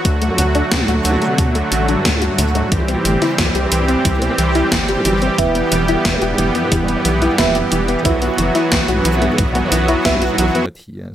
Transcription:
Already playing: F#4
0.05 D2 D3 F#3 A3, kick, closed hi-hat
0.22 A3, closed hi-hat
0.38 D2 D3, closed hi-hat
0.55 D4, closed hi-hat
0.72 D2 D3, kick, snare, closed hi-hat
0.88 D2 F#4, closed hi-hat
1.05 D2 D3, closed hi-hat
1.22 A3, closed hi-hat
1.38 D2 D3, kick, closed hi-hat
1.55 A3, closed hi-hat
1.72 A1 D3, closed hi-hat
1.88 D4, closed hi-hat
2.05 D2 D3, kick, snare, closed hi-hat
2.22 F#4, closed hi-hat
2.38 D2 D3, closed hi-hat
2.55 A3, closed hi-hat
2.72 C2 E3 G3 C4 G4, kick, closed hi-hat
2.88 C4, closed hi-hat
3.05 G1 E3, closed hi-hat
3.22 E4, snare, closed hi-hat, mid tom
3.38 C2 E3, kick, snare, closed hi-hat
3.55 C2 G4, closed hi-hat
3.72 C2 E3, closed hi-hat
3.88 C4, closed hi-hat
4.05 C2 E3, kick, closed hi-hat
4.22 C4, closed hi-hat
4.38 C2 E3, closed hi-hat
4.55 E4, closed hi-hat
4.72 G1 E3, kick, snare, closed hi-hat
4.88 G4, closed hi-hat
5.05 G1 E3, closed hi-hat
5.22 C4, closed hi-hat
5.38 E1 E3 B3 E4 G4 B4 E5, kick, closed hi-hat
5.55 B3, closed hi-hat
5.72 E1 E3, closed hi-hat
5.88 E4, closed hi-hat
6.05 E1 E3, kick, snare, closed hi-hat
6.22 E1 G4, closed hi-hat
6.38 E1 E3, closed hi-hat
6.55 B3, closed hi-hat
6.72 E1 E3, kick, closed hi-hat
6.88 B3, closed hi-hat
7.05 B1 E3, closed hi-hat
7.22 E4, closed hi-hat
7.38 E1 E3 B3 E4 G4 B4 E5, kick, snare, closed hi-hat
7.55 G4, closed hi-hat
7.72 E1 E3, closed hi-hat
7.88 B3, closed hi-hat
8.05 B1 E3 F#3 B3 E4 F#4 B4 E5, kick, closed hi-hat
8.22 B3, closed hi-hat
8.38 F#1 E3, closed hi-hat
8.55 E4, snare, closed hi-hat
8.72 B1 E3, kick, snare, closed hi-hat
8.88 B1 F#4, closed hi-hat
9.05 B1 E3, closed hi-hat
9.22 B3, closed hi-hat
9.38 B1 E3, kick, closed hi-hat
9.55 B3, closed hi-hat
9.72 B1 E3, closed hi-hat
9.88 E4, closed hi-hat
10.05 B1 E3 B3 E4 F#4 B4 E5, kick, snare, closed hi-hat
10.22 F#4, closed hi-hat
10.38 B1 E3, closed hi-hat
10.55 B3, closed hi-hat

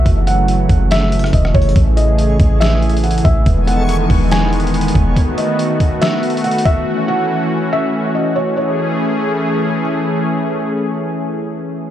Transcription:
0.06 F#1 C#3 E3 F#3 A3, kick, closed hi-hat
0.27 F#5, closed hi-hat
0.48 closed hi-hat
0.69 F#1, kick, closed hi-hat
0.91 E5, snare, closed hi-hat
1.12 closed hi-hat
1.19 closed hi-hat
1.24 cross-stick, closed hi-hat
1.33 E1 D#5, kick, closed hi-hat
1.45 cross-stick
1.54 F#1 C#5, kick, closed hi-hat
1.62 closed hi-hat
1.69 closed hi-hat
1.76 A1 A3 G#4 C#5, kick, closed hi-hat
1.97 D#5, closed hi-hat
2.18 closed hi-hat
2.40 A1, kick, closed hi-hat
2.60 E5, snare, closed hi-hat
2.82 closed hi-hat
2.90 closed hi-hat
2.97 closed hi-hat
3.04 F#5, closed hi-hat
3.11 closed hi-hat
3.18 closed hi-hat
3.25 A1 E5, kick, closed hi-hat
3.46 E1 D#3 G#3 B3, kick, closed hi-hat
3.67 F#5, closed hi-hat
3.89 closed hi-hat
4.10 E1, kick, open hi-hat
4.31 G#5, snare, closed hi-hat
4.53 closed hi-hat
4.60 closed hi-hat
4.67 closed hi-hat
4.74 closed hi-hat
4.81 closed hi-hat
4.88 closed hi-hat
4.95 E1, kick, closed hi-hat
5.16 A3 F#4, kick, closed hi-hat
5.38 D#5, closed hi-hat
5.59 closed hi-hat
5.80 kick, closed hi-hat
6.02 E5, snare, closed hi-hat
6.23 closed hi-hat
6.30 closed hi-hat
6.37 closed hi-hat
6.44 F#5, closed hi-hat
6.51 closed hi-hat
6.58 closed hi-hat
6.65 E5, kick, closed hi-hat
6.86 E3 C#4
7.08 F#5
7.73 E5
8.15 D#5
8.36 C#5
8.57 E3 A3 C#4 G#4 C#5

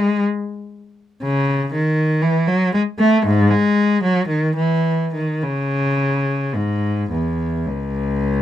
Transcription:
Already playing: G#3
1.23 C#3
1.74 D#3
2.22 E3
2.48 F#3
2.74 G#3
2.99 A3
3.26 G#2
3.51 G#3
4.03 F#3
4.28 D#3
4.57 E3
5.14 D#3
5.43 C#3
6.55 G#2
7.11 E2
7.67 C#2

